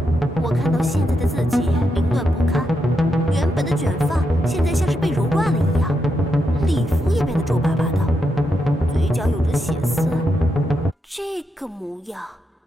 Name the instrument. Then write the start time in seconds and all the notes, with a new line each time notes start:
analog synth bass
0.07 E2
0.22 D3
0.36 E3
0.51 B2
0.65 E3
0.80 E3
0.94 G2
1.09 E2
1.23 E2
1.38 B2
1.53 B3
1.67 E2
1.82 G2
1.96 E2
2.11 B2
2.26 E2
2.40 E2
2.55 D3
2.69 E3
2.84 B2
2.98 E3
3.13 E3
3.28 G2
3.42 E2
3.57 D3
3.71 D3
3.86 G2
4.01 D3
4.15 E2
4.30 E2
4.44 B2
4.59 E2
4.73 E2
4.88 D3
5.02 E3
5.17 B2
5.31 E3
5.46 E3
5.61 G2
5.75 E2
5.90 D3
6.04 D3
6.19 G2
6.33 D3
6.48 E2
6.62 E2
6.77 B2
6.92 E2
7.06 E2
7.20 D3
7.35 E3
7.50 B2
7.64 E3
7.79 E3
7.93 G2
8.08 E2
8.22 D3
8.37 D3
8.52 G2
8.66 D3
8.81 E2
8.95 E2
9.10 B2
9.25 E2
9.39 E2
9.54 D3
9.69 E3
9.83 B2
9.97 E3
10.12 E3
10.27 G2
10.41 E2
10.56 D3
10.70 D3
10.85 G2